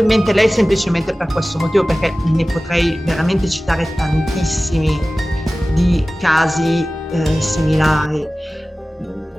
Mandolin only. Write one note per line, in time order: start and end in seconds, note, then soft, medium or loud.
0.10 0.38 D#6 medium
0.38 1.30 C6 medium
1.30 1.60 D#6 medium
1.60 2.49 C6 medium
2.50 2.80 A#5 medium
2.80 3.69 G5 medium
3.69 3.98 A#5 medium
3.99 4.88 G5 medium
4.89 5.18 C6 medium
5.19 6.07 A#5 loud
6.08 6.37 A#5 medium
6.37 7.23 G5 medium
7.26 7.82 C5 loud
7.84 8.06 A#4 loud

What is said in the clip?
in mente lei semplicemente per questo motivo, perché ne potrei veramente citare tantissimi di casi eh, similari